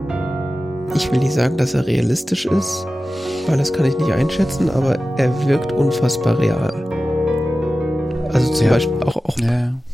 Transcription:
Already playing: C#2 G#3 B3 C#4 C#5
0.09 F#2 F5
0.88 F#3 A#3 C#4 F#5
2.47 F#2 C#5
2.67 F#3
2.87 A#3 D#5
3.06 C#4
3.25 F#4
3.44 A#4
3.62 F#4
3.81 C#4
4.00 A#3 C#5
4.20 F#3
4.40 C#3
4.61 F#3
4.81 A#2 F#5
5.00 A#3
5.18 C#4
5.36 F#4
5.53 A#4 D#5
5.69 F#4
5.87 C#4
6.03 A#4
6.21 F#4 C#5
6.38 C#4
6.56 A#3
6.74 F#3
6.91 D#2 A#4
7.09 F#3
7.27 A#3 B4
7.46 D#4
7.62 F#4
7.80 D#4
7.98 A#3
8.15 F#4
8.33 D#4 A#4
8.52 A#3
8.72 F#3
8.92 A#2

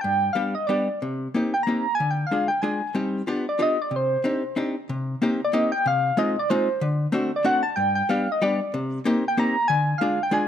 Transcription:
0.01 G2 G5
0.33 G3 B3 D4 G4 F5
0.55 D#5
0.67 G3 B3 D4 G4 D5
1.02 C3
1.34 A#3 C4 D#4 G4
1.54 G5
1.63 A#3 A#5
1.68 C4 D#4 G4
1.95 G#5
2.00 D3
2.11 G5
2.27 F5
2.31 G#3 D4 F4 G#4
2.48 G5
2.62 G#3 D4 F4 G#4 G#5
2.94 G3 C4 D#4 G4
3.27 B3 D4 F4 G4
3.49 D5
3.59 B3 D4 F4 G4 D#5
3.82 D5
3.91 C3
3.96 C5
4.24 C4 D4 D#4 G4
4.56 C4 D4 D#4 G4
4.89 C3
5.22 A#3 C4 D#4 G4
5.45 D5
5.53 A#3 C4 D#4 G4 D#5
5.72 G5
5.86 C3 F5
6.17 G#3 C4 D#4 F4 D#5
6.39 D5
6.50 G#3 C4 D#4 F4 C5
6.81 D3
7.12 A3 C4 D4 F#4
7.36 D5
7.44 A3 C4 D4 F#4 F#5
7.63 A5
7.76 G2 G5
7.95 G5
8.09 G3 B3 D4 G4 F5
8.32 D#5
8.42 G3 B3 D4 G4 D5
8.74 C3
9.05 A#3 C4 D#4 G4
9.28 G5
9.37 A#3 C4 D#4 G4 A#5
9.68 D3 G#5
9.98 G#3 D4 F4 F5
10.03 G#4
10.23 G5
10.31 G#3 D4 F4 G#4 G#5

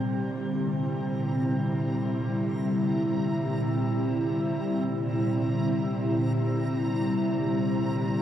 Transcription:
Already playing: A#2 C3 D3 G3 C4 E4 A#5

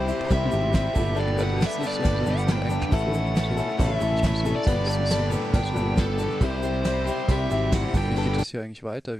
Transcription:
Already playing: C2 G4 C5 E5 C6
0.08 C3 G3 C4 E4 G4, ride, shaker
0.20 shaker
0.29 C2 C3 G3 C4 E4 G4 E5, kick, ride, shaker
0.51 G#1 C4 E4 G4, ride, shaker
0.73 C3 G3 C4 E4 G4 E5, kick, snare, ride, shaker
0.94 G1 G2 D3 G3 B3 D4 G4 A4, kick, crash, shaker
0.98 A4 G5 B5
1.06 shaker
1.15 G2 D3 G3 B3 D4 A4, shaker
1.19 D4 G4 D5
1.38 G3 B3 D4 G4 A4, ride, shaker
1.43 F#5
1.49 shaker
1.60 G3 B3 D4 G4 A4, snare, ride, shaker
1.66 E5
1.81 G3 B3 D4 G4 A4, ride, shaker
1.85 G2 D3 D5
2.03 G1 G3 B3 D4 G4 A4, kick, ride, shaker
2.25 G1 G3 B3 D4 G4 A4, ride, shaker
2.31 F#5
2.38 shaker
2.48 G2 D3 G3 B3 D4 G4 A4, snare, ride, shaker
2.52 G5
2.69 G3 B3 D4 G4 A4, high tom, shaker
2.81 floor tom, shaker
2.91 A1 A2 E3 A3 C#4 E4 A4 E5 F#5 C#6, kick, splash, crash, shaker
3.14 A3 C#4 E4 A4, ride, shaker
3.26 shaker
3.36 E3 A3 C#4 E4 A4, snare, ride, shaker
3.57 A2 E3 A3 C#4 E4 A4, ride, shaker
3.69 shaker
3.77 A1 A2 E3 A3 C#4 E4 A4 E5, kick, ride, shaker
4.01 A1 A3 C#4 E4 A4, ride, shaker
4.22 A2 E3 A3 C#4 E4 A4, kick, snare, ride, shaker
4.27 E5
4.44 A3 C#4 E4 A4, ride, shaker
4.56 D5, shaker
4.66 G1 G2 D3 G3 B3 D4 G4 A4 G5 B5, kick, ride, shaker
4.87 G3 B3 D4 G4 A4 D5, ride, shaker
5.00 shaker
5.08 G3 B3 D4 G4 A4, snare, ride, shaker
5.30 G2 D3 G3 B3 D4 G4 A4, ride, shaker
5.34 D4
5.43 shaker
5.51 G1 G3 B3 D4 G4 A4, kick, ride, shaker
5.56 G5
5.74 G1 G3 B3 D4 G4 A4, ride, shaker
5.97 G2 D3 G3 B3 D4 G4 A4, kick, snare, ride, shaker
6.17 G3 B3 D4 G4 A4, ride, shaker
6.30 shaker
6.40 C2 C3 G3 C4 E4 G4 E5 C6, kick, ride, shaker
6.44 C5
6.62 C4 E4 G4, ride, shaker
6.73 shaker
6.84 G3 C4 E4 G4, snare, ride, shaker
7.05 C3 G3 C4 E4 G4, ride, shaker
7.18 shaker
7.27 C2 C3 G3 C4 E4 G4, kick, ride, shaker
7.32 E5
7.49 G#1 C4 E4 G4, ride, shaker
7.71 C3 G3 C4 E4 G4 F#5, kick, snare, ride, shaker
7.93 G1 G2 D3 G3 B3 D4 G4 A4 G5 B5, kick, ride, shaker
7.98 G5
8.06 shaker
8.15 G2 D3 G3 B3 D4 G4 A4, ride, shaker
8.37 G3 B3 D4 G4 A4, ride, shaker

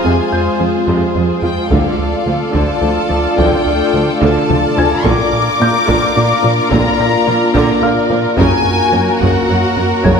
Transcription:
Already playing: G#3 C4 F4 G#4 C5 F5 F6
0.04 F2 C3 F3 G#5
0.32 F2 G6
0.60 F2 F3 C4
0.87 F2 C3 F3
1.15 F2 C3 G#3
1.42 F2 F3 F4 G5
1.70 D2 D3 A3 D4 F4 A4 D5 F5, taiko
1.99 D2
2.26 D2 D3 F3 A3
2.54 D2 D3 A5, taiko
2.82 D2 D3 F3
3.10 D2 F3 D4
3.38 D2 D3 G5, taiko
3.66 D2
3.94 D2 D3 F3 A3
4.21 D2 D3 A5, taiko mid
4.49 D2 D3 F3, taiko mid
4.76 D2 F3 D4 G#5 G#6, taiko low
5.05 A#2 D3 A#3 D4 F4 A#4 D5 F5 D6, taiko
5.33 A#2
5.60 A#2 F3 A#3 F4 G6
5.88 A#2 D3 A#3, taiko
6.16 A#2 D3 D4
6.43 A#2 F3 A#4
6.71 A#2 D3 A#3 A#5, taiko
7.00 A#2 A#6
7.26 A#2 F3 A#3 F4
7.54 A#2 D3 A#3 A#5, taiko
7.82 A#2 D3 D4 F5 F6
8.10 A#2 F3 A#4
8.37 F#2 C#3 F#3 A#3 F#4 A#4 C#5 G#5, taiko
8.65 F#2
8.93 F#2 F#3 A#3 C#4
9.20 F#2 C#3 F#3 F#5, taiko
9.48 F#2 F#3 A#3
9.77 F#2 A#3 F#4
10.03 F#2 C#3 F#3 C#5 G#6, taiko

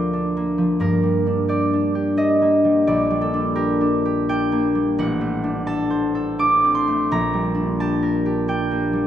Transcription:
Already playing: D2 F3 A#3 D4 F4 A#4 D5 F5
0.13 D4
0.37 A#3
0.58 F3
0.80 G2 A#4
1.03 G3
1.27 D4
1.48 G4 D5
1.73 D4
1.95 G4
2.17 D4 D#5
2.42 A#3
2.64 G3
2.87 A#1 D5
3.11 G3
3.21 A4
3.34 D4
3.55 G4 A#4
3.81 D4
4.05 G4
4.29 D4 G5
4.52 A#3
4.75 G3
4.99 A1 F#5
5.21 A3
5.44 D4
5.67 A4 A5
5.90 C5
6.15 A4
6.39 D4 D6
6.64 C4
6.75 C6
6.88 A3
7.11 A#1 A#5
7.33 G3
7.55 D4
7.80 G4 A5
8.03 A#4
8.26 G4
8.48 D4 G5
8.71 A#3
8.93 G3

